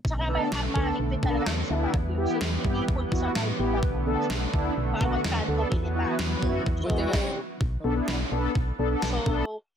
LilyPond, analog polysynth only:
\new Staff \with { instrumentName = "Analog polysynth" } { \time 4/4 \key b \minor \tempo 4 = 127 r8 <b d' a'>8 r8 <b d' a'>8 r8 <b d' a'>8 r8 <b d' e'>8 | r8 <b e' g'>8 r8 <b e' g'>8 r8 <b e' fis'>8 r8 <b e' g'>8 | r8 <b d' a'>8 r8 <b d' e'>8 r8 <b d' fis'>8 r8 <b d' a'>8 | r8 <b e' fis'>8 r8 <b e' fis'>8 r8 <b e' fis'>8 r4 |
r8 <b d' a'>16 <b d' e'>8 r16 <b d' a'>8 r8 <b d' a'>16 <b d' a'>8 r16 <b d' a'>8 | }